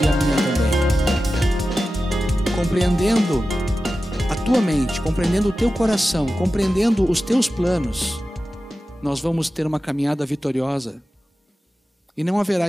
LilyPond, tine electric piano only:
\new Staff \with { instrumentName = "Tine electric piano" } { \time 4/4 \key bes \dorian \tempo 4 = 173 <f des' ees' c''>2 <f des' ees' c''>8 r4. | <f aes ees' g'>2 <f aes ees' g'>8 r4. | <f aes ees' g''>2 <f aes ees' g'>8 r4. | <f aes ees' g''>2 <f aes ees' g'>8 r4. |
<f aes ees' g''>2 <f aes ees' g'>8 r4. | <aes c' d' bes'>2 <aes c' d' bes'>8 r4. | <aes c' d' bes'>2 <aes c' d' bes'>8 r4. | <aes c' d' bes'>2 <aes c' d' bes'>8 r4. |
<aes c' d' bes'>2 <aes c' d' bes'>8 r4. | }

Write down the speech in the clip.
e a minha também. Compreendendo a tua mente, compreendendo o teu coração, compreendendo os teus planos, nós vamos ter uma caminhada vitoriosa e não haverá